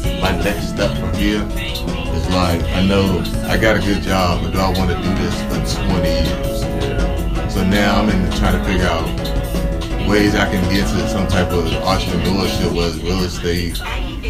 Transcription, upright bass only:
\new Staff \with { instrumentName = "Upright bass" } { \clef bass \time 7/4 \key a \major \tempo 4 = 164 a,,16 r16 a,16 e,4~ e,16 cis,8. a,8 r4. r16 e,4. fis,,8 | e,16 r16 a,16 fis,,8 r8. a,,8 r16 a,8 r4 r16 fis,,4 a,,8 b,,8 a,,8 | a,,8 r8 a,,8 r16 a,,8 r8 cis,8 r16 a,4 a,,8 r16 e,8 r8 a,8 r16 | a,,8 r8 a,,8 r16 a,,8 r8 cis,8 r16 a,4 a,,8 r16 e,8 r8 a,8 r16 |
a,,8 r8 a,,8 r16 a,,8 r8 fis,,8 r16 a,4 a,,8 r16 b,,8 r8 a,8 r16 | }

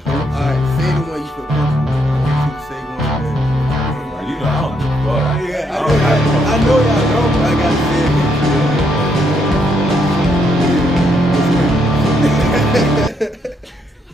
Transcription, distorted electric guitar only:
\new Staff \with { instrumentName = "Distorted electric guitar" } { \clef bass \time 4/4 \key d \major \tempo 4 = 166 d,8 d,8 c4 d,8 r4. | d,8 d,8 c4 d,8 r4. | d,8 d,8 c4 d,8 r4. | d,8 d,8 c4 d,8 r4. |
<d, a, d>2 <d, a, d>2 | <d, a, d>2 <d, a, d>2 | <g, d g>2 <g, d g>2 | <f, c f>2 <f, c f>2 |
<d, a, d>2 <d, a, d>2 | }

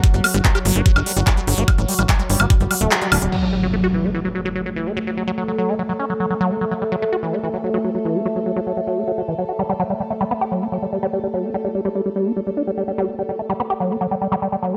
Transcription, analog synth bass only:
\new Staff \with { instrumentName = "Analog synth bass" } { \clef bass \time 4/4 \key fis \phrygian \tempo 4 = 146 r16 g,,16 r16 g,,16 r8 g,,16 g,,16 r16 g,,16 r16 g,,16 r8 g,,16 g,,16 | r16 a,,16 r16 a,,16 r8 g,,16 g,,16 r16 g,,16 r16 d,,16 r8 d,,16 d,,16 | r1 | r1 |
r1 | r1 | r1 | r1 |
r1 | }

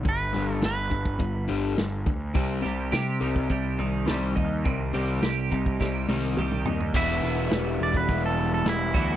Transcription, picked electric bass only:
\new Staff \with { instrumentName = "Picked electric bass" } { \clef bass \time 4/4 \key c \lydian \tempo 4 = 104 g,,8 g,,8 g,,8 g,,8 g,,8 g,,8 g,,8 d,8 | c,8 c,8 c8 c,8 c,8 c,8 c,8 ees,8 | c,8 c,8 c,8 c,8 c,8 c,8 c,8 ees,8 | e,,8 e,,8 e,,8 e,,8 e,,4 e,,8 d,8 | }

